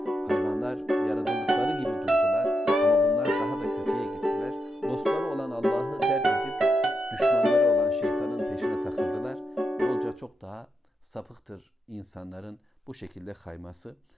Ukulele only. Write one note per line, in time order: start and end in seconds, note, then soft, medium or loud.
0.05 0.28 D4 soft
0.05 0.29 F#4 soft
0.05 0.29 B4 medium
0.29 0.88 D4 medium
0.29 0.88 F#4 medium
0.29 0.88 A4 medium
0.29 0.89 C#5 loud
0.89 1.25 D4 medium
0.89 1.25 F#4 medium
0.89 1.25 A4 medium
0.89 1.24 C#5 medium
1.25 1.47 D4 soft
1.25 1.48 F#4 soft
1.25 1.48 C#5 soft
1.48 1.85 D4 medium
1.48 1.84 F#4 medium
1.48 1.85 A4 medium
1.48 1.84 C#5 medium
1.85 2.45 D4 soft
1.85 2.44 F#4 medium
1.85 2.43 C#5 medium
2.44 2.66 D4 soft
2.44 2.67 F#4 soft
2.44 2.67 C#5 medium
2.67 3.26 D4 medium
2.67 3.27 G4 medium
2.67 3.28 A4 medium
2.67 3.26 B4 medium
3.27 3.63 D4 medium
3.27 3.63 G4 medium
3.27 3.62 A4 medium
3.27 3.63 B4 medium
3.63 3.85 D4 soft
3.63 3.85 G4 soft
3.63 3.86 A4 soft
3.86 4.22 D4 medium
3.86 4.23 G4 medium
3.86 4.21 A4 medium
3.86 4.22 B4 medium
4.23 4.83 D4 medium
4.23 4.83 G4 medium
4.23 4.82 A4 medium
4.82 5.05 D4 medium
4.82 5.05 G4 medium
4.82 5.04 A4 medium
5.05 5.62 E4 medium
5.05 5.63 G4 loud
5.05 5.63 A4 medium
5.05 5.64 C#5 loud
5.63 6.00 E4 medium
5.63 6.00 G4 medium
5.63 6.00 A4 medium
5.63 5.98 C#5 medium
5.99 6.23 E4 soft
5.99 6.24 G4 soft
5.99 6.23 C#5 soft
6.24 6.60 E4 medium
6.24 6.61 G4 medium
6.24 6.60 A4 medium
6.24 6.59 C#5 medium
6.60 7.20 E4 soft
6.60 7.19 G4 medium
6.60 7.19 C#5 medium
7.20 7.43 E4 soft
7.20 7.43 G4 soft
7.20 7.42 C#5 medium
7.43 8.02 D4 medium
7.43 8.03 F#4 medium
7.43 8.02 A4 medium
8.02 8.38 D4 medium
8.02 8.39 F#4 medium
8.02 8.38 A4 medium
8.02 8.38 C#5 medium
8.39 8.61 D4 soft
8.39 8.62 F#4 soft
8.39 8.61 C#5 medium
8.61 8.98 D4 medium
8.61 8.97 F#4 medium
8.61 8.97 A4 medium
8.61 8.96 C#5 medium
8.98 9.58 D4 medium
8.98 9.58 F#4 medium
8.98 9.57 C#5 medium
9.57 9.79 D4 soft
9.57 9.80 F#4 medium
9.57 9.80 C#5 medium
9.79 10.09 D4 medium
9.79 10.09 F#4 medium
9.79 10.08 A4 medium
9.79 10.10 C#5 medium